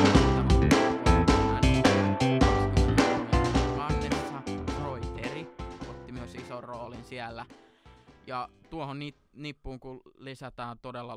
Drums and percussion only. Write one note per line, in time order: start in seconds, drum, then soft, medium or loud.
0.04 snare medium
0.15 kick loud
0.15 snare loud
0.15 closed hi-hat medium
0.50 kick loud
0.50 closed hi-hat medium
0.71 finger snap loud
0.71 snare loud
0.71 closed hi-hat medium
1.06 kick medium
1.06 closed hi-hat medium
1.28 kick medium
1.28 snare loud
1.28 closed hi-hat medium
1.63 kick medium
1.63 closed hi-hat medium
1.74 closed hi-hat soft
1.85 finger snap medium
1.85 snare loud
1.85 closed hi-hat medium
2.20 closed hi-hat medium
2.41 kick loud
2.41 snare loud
2.41 closed hi-hat medium
2.77 kick loud
2.77 closed hi-hat medium
2.98 finger snap medium
2.98 snare loud
2.98 closed hi-hat medium
3.33 kick medium
3.33 closed hi-hat medium
3.44 snare soft
3.44 closed hi-hat soft
3.55 kick medium
3.55 snare loud
3.55 closed hi-hat medium
3.89 kick medium
3.89 closed hi-hat medium
4.01 closed hi-hat medium
4.12 finger snap medium
4.12 snare loud
4.12 closed hi-hat medium
4.47 closed hi-hat medium
4.68 kick loud
4.68 snare loud
4.68 closed hi-hat medium
5.03 kick medium
5.03 closed hi-hat medium
5.24 finger snap loud
5.24 snare loud
5.24 closed hi-hat medium
5.59 kick medium
5.59 closed hi-hat medium
5.70 snare soft
5.70 closed hi-hat medium
5.81 kick medium
5.81 snare loud
5.81 closed hi-hat medium
6.16 kick medium
6.16 closed hi-hat medium
6.27 closed hi-hat soft
6.38 finger snap medium
6.38 snare loud
6.38 closed hi-hat medium
6.74 closed hi-hat medium
6.94 kick loud
6.94 snare loud
6.94 closed hi-hat medium
7.29 kick loud
7.29 closed hi-hat medium
7.50 finger snap medium
7.50 snare loud
7.50 closed hi-hat medium
7.86 kick medium
7.86 closed hi-hat medium
7.96 snare soft
7.96 closed hi-hat medium
8.08 kick medium
8.08 snare loud
8.08 closed hi-hat medium
8.42 kick medium
8.42 closed hi-hat medium
8.54 closed hi-hat medium
8.64 finger snap medium
8.64 snare medium
8.82 snare medium
8.99 snare medium
9.10 snare medium